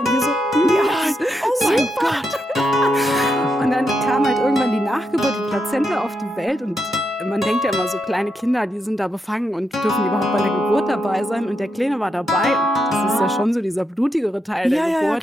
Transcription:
guzheng
Already playing: E4 C#5 E5 F#5 G#5 B5 C#6
0.06 B4
0.22 G#4
0.52 B4
0.68 G#4
1.61 G#5
1.77 G#5
2.24 E5
2.55 C#3 C#5
2.73 B4
3.05 B3 C#4 C#5
3.11 E4
3.15 F#4 G#4
3.23 B4
3.87 G#3 G#5
4.24 F#5
4.56 E5
5.18 G#3
5.22 G#5
5.51 E4
5.84 G#4
6.77 E5
6.93 E5
7.42 C#5
7.73 E5
9.73 C#4
9.89 B3
10.22 G#3
10.38 G#3
12.28 E4
12.43 C#4
12.75 B3
12.91 G#3
13.21 B3

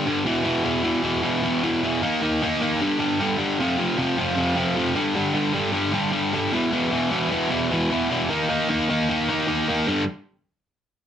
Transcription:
distorted electric guitar
0.06 G2 D3 G3
0.25 E2 B2 E3
0.44 E2 B2 E3
0.64 E2 B2 E3
0.84 E2 B2 E3
1.03 E2 B2 E3
1.23 E2 B2 E3
1.43 E2 B2 E3
1.63 E2 B2 E3
1.82 E2 B2 E3
2.02 D#3 A#3 D#4
2.21 D#3 A#3 D#4
2.42 D#3 A#3 D#4
2.62 D#3 A#3 D#4
2.81 G2 D3 G3
2.99 G2 D3 G3
3.20 G2 D3 G3
3.38 G2 D3 G3
3.60 F2 C3 F3
3.78 F2 C3 F3
3.98 F2 C3 F3
4.17 F2 C3 F3
4.36 F2 C3 F3
4.55 F2 C3 F3
4.76 F2 C3 F3
4.95 G2 D3 G3
5.14 G2 D3 G3
5.34 G2 D3 G3
5.53 G2 D3 G3
5.72 G2 D3 G3
5.92 G2 D3 G3
6.11 G2 D3 G3
6.33 G2 D3 G3
6.52 E2 B2 E3
6.71 E2 B2 E3
6.91 E2 B2 E3
7.11 E2 B2 E3
7.30 E2 B2 E3
7.50 E2 B2 E3
7.71 E2 B2 E3
7.91 E2 B2 E3
8.10 E2 B2 E3
8.29 D#3 A#3 D#4
8.49 D#3 A#3 D#4
8.69 D#3 A#3 D#4
8.89 D#3 A#3 D#4
9.09 D#3 A#3 D#4
9.28 D#3 A#3 D#4
9.47 D#3 A#3 D#4
9.68 D#3 A#3 D#4
9.87 G2 D3 G3

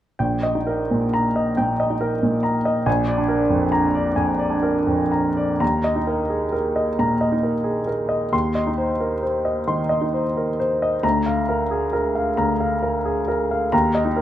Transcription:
grand piano
0.19 A#1 G5
0.43 D#5
0.55 D#4
0.67 A#4
0.91 A#2
1.14 A#5
1.36 D#5
1.57 A#2 G5
1.80 D#5
1.90 D#4
2.01 A#4
2.23 A#2
2.43 A#5
2.65 D#5
2.86 A#1 G#5
3.07 D5
3.18 D4
3.29 A#4
3.50 F2
3.72 A#5
3.95 D5
4.16 F2 G#5
4.39 D5
4.50 D4
4.63 A#4
4.87 F2
5.12 A#5
5.37 D5
5.60 D#2 A#5
5.84 D#5
5.96 D#4
6.07 A#4
6.30 G#4
6.52 A#4
6.76 D#5
6.99 A#2 A#5
7.21 D#5
7.32 D#4
7.43 A#4
7.64 G#4
7.87 A#4
8.09 D#5
8.33 D#2 C6
8.55 D#5
8.67 D#4
8.78 C5
9.01 A#4
9.23 C5
9.45 D#5
9.67 D#3 C6
9.89 D#5
10.01 D#4
10.14 C5
10.37 A#4
10.60 C5
10.82 D#5
11.03 D2 A#5
11.26 F5
11.49 A#4
11.71 G#4
11.93 A#4
12.15 F5
12.37 D2 A#5
12.60 F5
12.83 A#4
13.05 G#4
13.28 A#4
13.51 F5
13.72 D#2 A#5
13.95 D#5
14.05 D#4
14.16 A#4

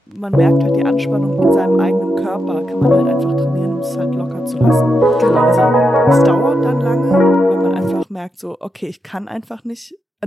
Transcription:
synth keys
0.33 C#3 C#4 E4
0.38 B4
1.38 F#3 C#4
1.44 E4 A#4
2.81 C#3 B3
2.88 E4 C#5
4.61 B2 A#3
4.67 D#4 C#5
5.02 G#4 B4
5.22 A#4 C#5
5.36 B4 D#5 A#5
5.58 D#5 F#5
5.74 B4 D#5 G#5
5.94 A#4 C#5
6.07 C#3 C#4 E4
6.11 B4
7.11 F#3 C#4
7.17 E4 A#4

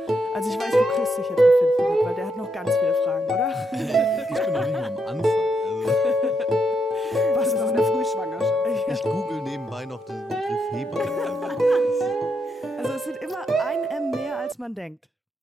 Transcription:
steel-string acoustic guitar
0.07 A2 A4
0.50 E4
0.60 G4
0.72 A2 C#5
1.37 A2 B4
1.52 B4
1.79 G#4
1.99 A2 A4
2.44 E4
2.65 A2 C#5
3.28 A2 F#5
3.89 A2 D#5
3.94 E5
4.35 C#5
4.56 A2
4.98 G4
5.19 A2
5.24 A4
5.85 A2 C#5
6.48 A2 A4
6.90 G4
7.11 A2 C#5
7.55 G4
7.77 A2 A4
8.40 A2 C#5
9.04 A2 A4
9.46 G4
9.68 A2
10.09 G4
10.30 E3 G4
10.51 G#4
10.73 D4
10.92 E3 C#5
11.57 E3 B4
12.00 G#4
12.21 E3
12.63 D4
12.84 D3 C5
13.30 F#4
13.48 D3 E5
14.13 D3 D5

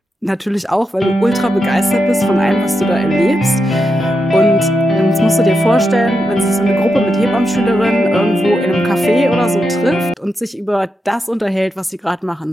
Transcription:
clean electric guitar
1.02 G3
1.32 B3
1.62 G3
1.91 D4
2.22 G3
2.51 B3
2.81 G3
3.11 D4
3.41 C3
3.71 E3
4.00 E3
4.30 E4
4.59 E3
4.90 G3
5.19 E3
5.49 E4
5.78 G3
6.08 B3
6.37 G3
6.66 D4
6.96 G3
7.26 B3
7.55 G3
7.85 D4
8.14 F3
8.45 C4
8.74 F3
9.03 D4
9.33 F3
9.62 C4
9.92 F3

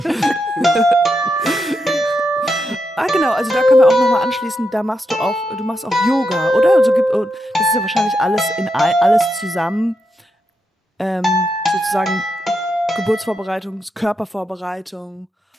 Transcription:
bouzouki
Already playing: B4
0.22 G#5
0.64 F5
1.05 D5
1.46 E5
1.87 D5
2.48 E5
3.09 D5
3.50 C5
3.90 B4
5.10 A4
5.92 B4
6.31 C5
7.55 A5
7.96 G#5
8.38 E5
8.79 F5
9.21 E5
11.24 A5
11.65 G#5
12.06 E5
12.47 F5
12.89 E5

